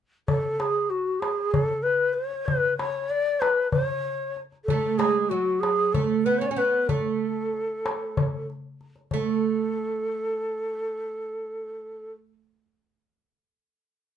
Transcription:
0.28 A4, darbuka dum
0.60 G#4, darbuka tek
0.90 F#4, darbuka ka
1.20 G#4, darbuka tek
1.51 A4, darbuka dum
1.83 B4, darbuka ka
2.13 C#5, darbuka ka
2.33 darbuka ka
2.46 B4, darbuka dum
2.77 C#5, darbuka tek
3.10 D5, darbuka ka
3.40 B4, darbuka tek
3.71 C5, darbuka dum
3.86 C#5
4.05 darbuka ka
4.37 darbuka ka
4.52 darbuka ka
4.65 A4, darbuka dum
4.70 A3
4.98 G#3 G#4, darbuka tek
5.29 F#3 F#4, darbuka ka
5.60 G#4, darbuka tek
5.93 A3 A4, darbuka dum
6.25 B3 B4, darbuka ka
6.39 C#4 C#5
6.46 C#5 D5
6.51 C#4
6.56 B3 B4, darbuka ka
6.74 darbuka ka
6.88 A3 A4, darbuka dum
7.53 darbuka ka
7.86 darbuka tek
8.17 darbuka dum
8.50 darbuka ka
8.81 darbuka ka
8.96 darbuka ka
9.11 A3 A4, darbuka dum

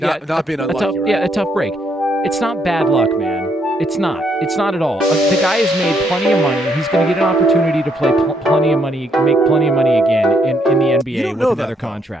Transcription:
0.60 D4 G4 B4 D5
0.74 F#5
1.03 G5
1.43 A5
1.98 G5
2.80 E4 F#4 A4 D5
2.95 E5
3.22 F#5
3.63 A5
4.18 F#5
4.73 B4
5.00 D4 G4 B4 D5, downlifter
5.28 C#5
5.55 C#5
5.83 D4 G4 B4 D5
6.25 D4 G4 B4 D5
6.65 D5
6.93 D4 G4 B4 D5 E5
7.21 E4 F#4 A4 D5
8.03 E4 F#4 A4 D5
8.45 E4 F#4 A4 D5
9.13 E4 F#4 G4 B4
9.40 F#5
9.68 E5
10.23 E4 F#4 G4 B4
10.51 C#5
10.65 E4 F#4 G4 C#5

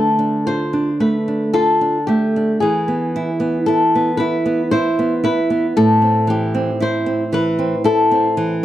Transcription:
Already playing: D3 A3 A4
0.19 D4
0.47 F4 C5
0.73 D4
1.00 A3 B4
1.28 D4
1.53 F4 A4
1.81 D4
2.07 A3 G4
2.36 D4
2.60 E3 G#4
2.88 B3
3.16 E4
3.40 B3
3.66 E4 A4
3.95 B3
4.17 E4 B4
4.46 B3
4.71 E4 C5
4.99 B3
5.24 E4 B4
5.50 B3
5.77 A2 A4
6.02 C4
6.27 E3 G4
6.55 C4
6.80 E4 C5
7.06 C4
7.33 E3 B4
7.59 C4
7.84 E4 A4
8.11 C4
8.37 E3

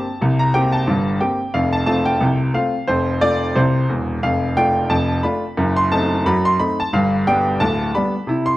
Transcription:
Already playing: A5
0.21 C2 C3
0.39 A#5
0.54 A#3 C4 G4 G5
0.72 A5
0.87 G1 G2
1.20 A#3 C4 G4 G5
1.54 F1 F2 F5
1.73 A5
1.86 A3 C4 F4 A5
2.05 G5
2.21 C2 C3
2.54 A3 C4 F4 F5
2.88 F1 F2 C5
3.21 A3 C4 F4 D5
3.55 C2 C3 C5
3.89 E1 E2
4.23 F1 F2 F5
4.57 A3 D4 F4 G5
4.89 F1 F2 A5
5.23 A3 D4 F4 B5
5.57 F#1 F#2
5.76 C6
5.91 A3 C4 D#4 A5
6.26 F#2 F#3 B5
6.45 C6
6.59 A3 C4 D#4 B5
6.80 A5
6.93 G1 G2 F5
7.27 G3 B3 D4 G5
7.60 D1 D2 A5
7.95 G3 B3 D4 B5
8.27 C3 E4
8.46 C6

